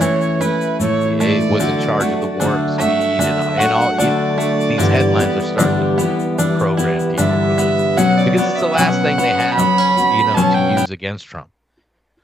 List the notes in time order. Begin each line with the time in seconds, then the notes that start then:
0.00 E3 A3 C#4 E4 C#5, shaker
0.21 shaker
0.39 A3 C#4 E4 B4, shaker
0.61 shaker
0.80 A2 E3 A3 E4 C#5, shaker
1.01 shaker
1.20 A3 D5, shaker
1.40 shaker
1.60 D3 F#3 A3 D4 F#4 A4, shaker
1.81 shaker
2.00 A3 D4 F#4, shaker
2.21 shaker
2.40 D3 A3 D4 F#4, shaker
2.78 A3 D4 F#4 E5, shaker
2.83 A3
3.01 shaker
3.18 D3 A3 D4 F#4, shaker
3.41 shaker
3.57 D4 F#4 F#5, shaker
3.63 A3
3.81 shaker
3.98 D3 A3 D4 F#4 D5, shaker
4.38 A3, shaker
4.61 shaker
4.78 G2 D3 E3 G3 B3 E4 G4 B4, shaker
5.00 shaker
5.18 E3 G3 B3 G4, shaker
5.40 shaker
5.58 G2 D3 E3 G3 B3 D4 G4, shaker
5.98 B3 G4, shaker
6.02 E3 G3
6.19 shaker
6.38 E3 G3 B3 D4 G4, shaker
6.59 shaker
6.77 G3 B3 E4 G4, shaker
6.81 E3
7.00 shaker
7.18 G2 D3 E3 G3 B3 D4 G4 E5, shaker
7.58 B3, shaker
7.79 shaker
7.97 B2 C#3 F#3 B3 C#4 F#4 F#5, shaker
8.18 D5, shaker
8.36 B3 C#4 F#4, shaker
8.56 E5, shaker
8.75 B2 F#3 B3 C#4 F#5, shaker
8.80 F#4
9.17 B3 C#4 F#4, shaker
9.39 shaker
9.53 B5
9.57 F#3 B3 C#4 F#4, shaker
9.78 C#4, shaker
9.96 B3 C#4 F#4, shaker
10.18 shaker
10.34 B2 F#3 B3 C#4 A5, shaker
10.54 G5
10.77 B3, shaker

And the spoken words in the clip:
it was in charge of the warp speed and and all. You these headlines are starting to program people for this because it's the last thing they have, you know, to use against Trump.